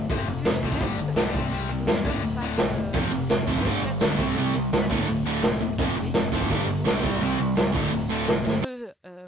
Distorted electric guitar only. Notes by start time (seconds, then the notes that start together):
0.10 F2 C3 F3
0.28 F2 C3
0.46 F2 C3
0.63 F2 C3 F3
0.81 G2 D3 G3
0.98 G2 D3
1.17 G2 D3 G3
1.35 C3 G3 C4
1.52 C3 G3 C4
1.71 C3 G3
1.88 C3 G3
2.05 D2 A2 D3
2.23 D2 A2
2.41 D2 A2 D3
2.59 D2 A2
2.76 D2 A2
2.93 F2 C3 F3
3.12 F2 C3
3.29 F2 C3
3.47 F2 C3 F3
3.66 G2 D3 G3
3.84 G2 D3
4.01 G2 D3 G3
4.19 C3 G3 C4
4.37 C3 G3 C4
4.55 C3 G3
4.73 C3 G3
4.89 D2 A2 D3
5.08 D2 A2
5.25 D2 A2 D3
5.43 D2 A2
5.62 D2 A2
5.79 F2 C3 F3
5.98 F2 C3
6.15 F2 C3
6.33 F2 C3 F3
6.50 G2 D3 G3
6.68 G2 D3
6.85 G2 D3 G3
7.04 C3 G3 C4
7.22 C3 G3 C4
7.39 C3 G3
7.57 C3 G3
7.74 D2 A2 D3
7.92 D2 A2
8.10 D2 A2 D3
8.27 D2 A2
8.45 D2 A2